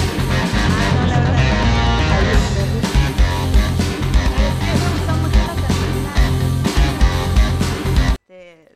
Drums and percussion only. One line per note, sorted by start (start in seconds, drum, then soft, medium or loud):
0.20 open hi-hat medium
0.45 snare medium
0.57 snare medium
0.69 snare medium
0.80 snare medium
0.91 high tom medium
1.03 high tom medium
1.16 high tom medium
1.27 mid tom medium
1.40 mid tom medium
1.52 mid tom medium
1.63 mid tom medium
1.75 mid tom medium
1.87 mid tom medium
1.99 floor tom loud
2.10 floor tom loud
2.21 floor tom loud
2.33 kick medium
2.33 crash loud
2.59 open hi-hat medium
2.82 snare loud
2.82 open hi-hat medium
2.95 kick loud
3.06 open hi-hat medium
3.18 kick loud
3.30 open hi-hat medium
3.54 kick loud
3.54 open hi-hat medium
3.78 snare loud
3.78 open hi-hat medium
4.02 open hi-hat medium
4.14 kick loud
4.25 kick medium
4.25 open hi-hat medium
4.38 kick medium
4.50 open hi-hat medium
4.74 snare loud
4.74 open hi-hat medium
4.98 open hi-hat medium
5.12 snare soft
5.23 open hi-hat medium
5.34 kick loud
5.46 open hi-hat medium
5.69 snare loud
5.69 open hi-hat medium
5.93 open hi-hat medium
6.16 kick loud
6.16 open hi-hat medium
6.42 open hi-hat medium
6.65 snare loud
6.65 open hi-hat medium
6.77 kick loud
6.89 open hi-hat medium
7.01 kick loud
7.12 open hi-hat medium
7.36 kick loud
7.36 open hi-hat medium
7.60 snare loud
7.60 open hi-hat medium
7.85 open hi-hat medium
7.96 kick loud
8.08 kick medium
8.08 open hi-hat medium